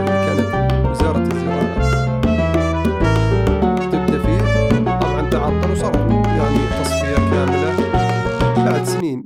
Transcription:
Already playing: upright bass G2, trumpet section D5
0.07 grand piano G3 G4 G5, high bongo, high conga
0.23 high conga
0.38 grand piano A#3 A#4 D5, high bongo, high conga
0.53 upright bass C2, grand piano G3 G4 G5, high bongo, high conga
0.70 high bongo, high conga
0.84 upright bass D2, grand piano A#3 A#4 C5, high bongo, high conga
0.98 upright bass F2, grand piano A#3 A#4 C5, high bongo, low bongo, high conga
1.14 grand piano F3 F4 F5, high bongo, high conga
1.31 trumpet section G4, high bongo, high conga
1.46 grand piano F3 F4 F5, trumpet section A4, high conga
1.61 high bongo, high conga
1.76 upright bass C2, grand piano A3 A4 C5, trumpet section F5, high conga
1.93 high bongo, high conga
2.07 grand piano A3 A4 C5, high conga
2.23 upright bass E2, trumpet section E5, high bongo, low bongo, high conga
2.38 grand piano E3 E4 E5
2.53 grand piano E3 E4 E5, trumpet section D5, high bongo, high conga
2.70 trumpet section B4, high conga
2.85 grand piano G3 G4 B4, high bongo, high conga
3.00 upright bass A1, grand piano E3 E4 E5, trumpet section A#4, high bongo, high conga
3.16 high bongo, high conga
3.31 grand piano G3 G4 A4, high bongo, high conga
3.47 upright bass D2, grand piano G3 G4 A4, high bongo, low bongo, high conga
3.62 grand piano F#3 F#4 F#5, high bongo, high conga
3.77 trumpet section C#5, high bongo, high conga
3.92 grand piano F#3 F#4 F#5, trumpet section A4, high conga
4.08 high bongo, high conga
4.23 upright bass A1, grand piano A3 A4 C#5, high conga
4.40 trumpet section D5, high bongo, high conga
4.54 grand piano A3 A4 C#5, high conga
4.70 upright bass B1, trumpet section B4, high bongo, low bongo, high conga
4.86 grand piano F#3 F#4 F#5, trumpet section C#5, high conga
5.01 grand piano F#3 F#4 F#5, trumpet section B4, high bongo, high conga
5.17 trumpet section A4, high conga
5.32 grand piano A3 A4 B4, high bongo, high conga
5.47 upright bass E2, grand piano G#3 G#4 G#5, trumpet section G#4, high bongo, high conga
5.63 high bongo, high conga
5.78 upright bass B1, grand piano B3 B4 D5, high bongo, high conga
5.93 upright bass A1, grand piano B3 B4 D5, high bongo, low bongo, high conga
6.09 grand piano G#3 G#4 G#5, high bongo, high conga
6.24 trumpet section G#4, high bongo, long guiro
6.39 grand piano A3 A4 G#5, trumpet section A4, high conga
6.55 high bongo, high conga, short guiro
6.70 upright bass E2, grand piano C#4 C#5 E5, high conga, short guiro
6.86 trumpet section E5, high bongo, high conga, long guiro
7.00 grand piano C#4 C#5 E5, trumpet section C#5, high conga
7.17 upright bass F#2, high bongo, low bongo, high conga, short guiro
7.31 grand piano F#3 F#4 F#5, trumpet section B4, high conga, short guiro
7.47 grand piano F#3 F#4 F#5, trumpet section C#5, high bongo, high conga, long guiro
7.64 trumpet section A#4, high conga
7.78 grand piano A#3 A#4 C#5, high bongo, high conga, short guiro
7.93 upright bass A#2, grand piano F#3 F#4 F#5, trumpet section A#4, high bongo, high conga, short guiro
8.09 high bongo, high conga, long guiro
8.25 upright bass A#2, grand piano A#3 A#4 C#5, high bongo, high conga
8.40 upright bass B2, grand piano A#3 A#4 C#5, high bongo, low bongo, high conga, short guiro
8.55 grand piano F#3 F#4 F#5, high bongo, high conga, short guiro
8.70 trumpet section G#4, high bongo, high conga, long guiro
8.87 grand piano F#3 F#4 F#5, trumpet section A4, high conga

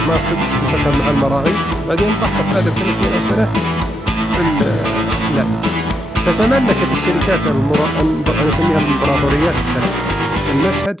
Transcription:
Already playing: fingered electric bass A1, overdriven electric guitar A2, tonewheel organ E3 A3 E4 A4
0.15 fingered electric bass G1, overdriven electric guitar G2, kick, closed hi-hat
0.41 fingered electric bass C2, overdriven electric guitar C3, snare
0.55 high tom
0.67 fingered electric bass D2, overdriven electric guitar D3, mid tom
0.80 floor tom
0.92 fingered electric bass A1, overdriven electric guitar A2, tonewheel organ F3 A#3 F4, kick, closed hi-hat
1.10 tonewheel organ E3 A3 E4
1.19 fingered electric bass A1, overdriven electric guitar A2, closed hi-hat
1.45 fingered electric bass E2, overdriven electric guitar E3, snare, closed hi-hat
1.72 muted overdriven electric guitar stroke, muted fingered electric bass stroke, kick, closed hi-hat
1.98 fingered electric bass A1, overdriven electric guitar A2, kick, closed hi-hat
2.25 fingered electric bass G1, overdriven electric guitar G2, kick, closed hi-hat
2.50 fingered electric bass A1, overdriven electric guitar A2, snare, closed hi-hat
2.76 fingered electric bass A1, overdriven electric guitar A2, closed hi-hat
3.02 fingered electric bass A1, overdriven electric guitar A2, kick, closed hi-hat
3.29 fingered electric bass A1, overdriven electric guitar A2, closed hi-hat
3.55 fingered electric bass E2, overdriven electric guitar E3, snare, closed hi-hat
3.81 muted overdriven electric guitar stroke, muted fingered electric bass stroke, kick, closed hi-hat
4.07 fingered electric bass A1, overdriven electric guitar A2, kick, closed hi-hat
4.33 fingered electric bass G1, overdriven electric guitar G2, kick, closed hi-hat
4.59 fingered electric bass A1, overdriven electric guitar A2, snare, closed hi-hat
4.85 fingered electric bass A1, overdriven electric guitar A2, closed hi-hat
5.11 fingered electric bass A1, overdriven electric guitar A2, tonewheel organ F3 A#3, kick, closed hi-hat
5.29 tonewheel organ E3 A3
5.37 fingered electric bass A1, overdriven electric guitar A2, closed hi-hat
5.64 fingered electric bass E2, overdriven electric guitar E3, snare, closed hi-hat
5.90 muted overdriven electric guitar stroke, muted fingered electric bass stroke, kick, closed hi-hat
6.16 fingered electric bass A1, overdriven electric guitar A2, kick, closed hi-hat
6.42 fingered electric bass G1, overdriven electric guitar G2, kick, closed hi-hat
6.68 fingered electric bass C2, overdriven electric guitar C3, snare, closed hi-hat
6.94 fingered electric bass D2, overdriven electric guitar D3, closed hi-hat
7.21 fingered electric bass A1, overdriven electric guitar A2, kick, closed hi-hat
7.47 fingered electric bass A1, overdriven electric guitar A2, closed hi-hat
7.73 fingered electric bass E2, overdriven electric guitar E3, snare, closed hi-hat
8.00 muted fingered electric bass stroke, muted overdriven electric guitar stroke, kick, closed hi-hat
8.26 fingered electric bass A1, overdriven electric guitar A2, kick, closed hi-hat
8.52 fingered electric bass G1, overdriven electric guitar G2, kick, closed hi-hat
8.78 fingered electric bass C2, overdriven electric guitar C3, snare
9.04 fingered electric bass D2, overdriven electric guitar D3, mid tom
9.18 floor tom
9.30 fingered electric bass E1, overdriven electric guitar E2 B2 E3, kick, closed hi-hat
9.57 fingered electric bass A1, overdriven electric guitar E2 B2 E3, kick, closed hi-hat
9.83 fingered electric bass B1, overdriven electric guitar E2 B2 E3, harmonica D4 G4 A#4, snare, closed hi-hat
10.09 fingered electric bass G#1, overdriven electric guitar E2 B2 E3, kick, closed hi-hat
10.36 fingered electric bass G1, overdriven electric guitar G2 D3 G3, harmonica B4, kick, closed hi-hat
10.62 fingered electric bass E1, overdriven electric guitar G2 D3 G3, harmonica G4 B4 D5, closed hi-hat

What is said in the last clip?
ماستك انتقل مع المراعي. بعدين ظهرت بعدها بسنتين أو سنة ال- آه، النادك فتملكت الشركات المرا... أنا أسميها الامبراطوريات الثلاث. المشهد